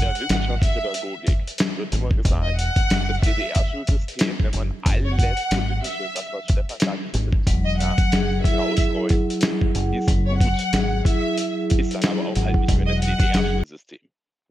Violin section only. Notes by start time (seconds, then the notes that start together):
Already playing: F#5
0.63 E5
2.43 D#5
2.58 F#5
3.23 E5
5.05 C#5
5.16 F#5
5.83 E5
7.64 D#5
7.79 F#5
8.44 E5
10.26 C#5
10.38 F#5
11.06 E5
12.86 D#5
13.01 F#5